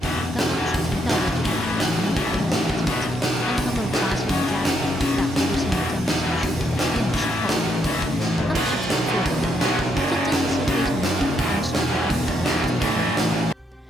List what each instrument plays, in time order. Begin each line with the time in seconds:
0.02 picked electric bass E1, distorted electric guitar E2 B2 E3, kick, open hi-hat
0.21 picked electric bass E1, distorted electric guitar E2 B2
0.39 picked electric bass E1, distorted electric guitar E2 B2, snare, open hi-hat
0.56 picked electric bass E1, distorted electric guitar E2 B2 E3
0.73 distorted electric guitar E2 B2, picked electric bass E2, kick, open hi-hat
0.92 picked electric bass E1, distorted electric guitar E2 B2, kick
1.09 picked electric bass E1, distorted electric guitar E2 B2 E3, snare, open hi-hat
1.27 picked electric bass E1, distorted electric guitar E2 B2, kick
1.43 picked electric bass A1, distorted electric guitar A2 E3 A3, kick, open hi-hat
1.62 picked electric bass A1, distorted electric guitar A2 E3 A3
1.80 picked electric bass A1, distorted electric guitar A2 E3, snare, open hi-hat
1.98 picked electric bass A1, distorted electric guitar A2 E3
2.16 picked electric bass C#2, distorted electric guitar A2 E3 A3, kick, open hi-hat
2.34 distorted electric guitar A2 E3, kick
2.52 distorted electric guitar A2 E3, picked electric bass A2, snare, open hi-hat
2.70 picked electric bass A1, distorted electric guitar A2 E3, kick
2.87 picked electric bass B1, distorted electric guitar B2 F#3 B3, kick, open hi-hat
3.05 picked electric bass B1, distorted electric guitar B2 F#3
3.22 picked electric bass B1, distorted electric guitar B2 F#3, snare, open hi-hat
3.40 picked electric bass B1, distorted electric guitar B2 F#3 B3
3.57 distorted electric guitar B2 F#3, picked electric bass B2, kick, open hi-hat
3.76 picked electric bass B1, distorted electric guitar B2 F#3, kick
3.92 picked electric bass B1, distorted electric guitar B2 F#3 B3, snare, open hi-hat
4.11 picked electric bass B1, distorted electric guitar B2 F#3, kick
4.28 picked electric bass F#1, distorted electric guitar F#2 C#3 F#3, kick, open hi-hat
4.46 picked electric bass F#1, distorted electric guitar F#2 C#3 F#3
4.65 picked electric bass F#1, distorted electric guitar F#2 C#3, snare, open hi-hat
4.82 picked electric bass F#1, distorted electric guitar F#2 C#3
5.00 picked electric bass B1, distorted electric guitar F#2 C#3 F#3, kick, open hi-hat
5.18 distorted electric guitar F#2 C#3, kick
5.36 distorted electric guitar F#2 C#3, picked electric bass F#2, snare, open hi-hat
5.54 picked electric bass E1, distorted electric guitar F#2 C#3, kick
5.71 picked electric bass E1, distorted electric guitar E2 B2 E3, kick, open hi-hat
5.89 picked electric bass E1, distorted electric guitar E2 B2
6.06 picked electric bass E1, distorted electric guitar E2 B2, snare, open hi-hat
6.24 picked electric bass E1, distorted electric guitar E2 B2 E3
6.43 distorted electric guitar E2 B2, picked electric bass E2, kick, open hi-hat
6.59 picked electric bass E1, distorted electric guitar E2 B2, kick
6.77 picked electric bass E1, distorted electric guitar E2 B2 E3, snare, open hi-hat
6.94 picked electric bass B1, distorted electric guitar E2 B2, kick
7.12 picked electric bass A1, distorted electric guitar A2 E3 A3, kick, open hi-hat
7.30 picked electric bass A1, distorted electric guitar A2 E3 A3
7.49 picked electric bass A1, distorted electric guitar A2 E3, snare, open hi-hat
7.67 picked electric bass A1, distorted electric guitar A2 E3
7.84 picked electric bass C#2, distorted electric guitar A2 E3 A3, kick, open hi-hat
8.02 distorted electric guitar A2 E3, kick
8.20 picked electric bass A2, distorted electric guitar A2 E3, snare
8.38 picked electric bass F#1, distorted electric guitar A2 E3, floor tom
8.55 picked electric bass B1, distorted electric guitar B2 F#3 B3, kick, open hi-hat, crash
8.72 picked electric bass B1, distorted electric guitar B2 F#3
8.90 picked electric bass B1, distorted electric guitar B2 F#3, snare, open hi-hat
9.08 picked electric bass B1, distorted electric guitar B2 F#3 B3
9.25 distorted electric guitar B2 F#3, picked electric bass B2, kick, open hi-hat
9.42 picked electric bass B1, distorted electric guitar B2 F#3, kick
9.60 picked electric bass B1, distorted electric guitar B2 F#3 B3, snare, open hi-hat
9.78 picked electric bass B1, distorted electric guitar B2 F#3, kick
9.96 picked electric bass F#1, distorted electric guitar F#2 C#3 F#3, kick, open hi-hat
10.13 picked electric bass F#1, distorted electric guitar F#2 C#3 F#3
10.32 picked electric bass F#1, distorted electric guitar F#2 C#3, snare, open hi-hat
10.49 picked electric bass F#1, distorted electric guitar F#2 C#3
10.67 picked electric bass B1, distorted electric guitar F#2 C#3 F#3, kick, open hi-hat
10.85 distorted electric guitar F#2 C#3, kick
11.02 distorted electric guitar F#2 C#3, picked electric bass F#2, snare, open hi-hat
11.20 picked electric bass D#2, distorted electric guitar F#2 C#3, kick
11.38 picked electric bass E1, distorted electric guitar E2 B2 E3, kick, open hi-hat
11.55 picked electric bass E1, distorted electric guitar E2 B2
11.73 picked electric bass E1, distorted electric guitar E2 B2, snare, open hi-hat
11.90 picked electric bass E1, distorted electric guitar E2 B2 E3
12.08 distorted electric guitar E2 B2, picked electric bass E2, kick, open hi-hat
12.26 picked electric bass E1, distorted electric guitar E2 B2, kick
12.44 picked electric bass E1, distorted electric guitar E2 B2 E3, snare, open hi-hat
12.62 picked electric bass B1, distorted electric guitar E2 B2, kick
12.80 picked electric bass A1, distorted electric guitar A2 E3 A3, kick, open hi-hat
12.96 picked electric bass A1, distorted electric guitar A2 E3 A3
13.16 picked electric bass A1, distorted electric guitar A2 E3, snare, open hi-hat
13.33 picked electric bass A1, distorted electric guitar A2 E3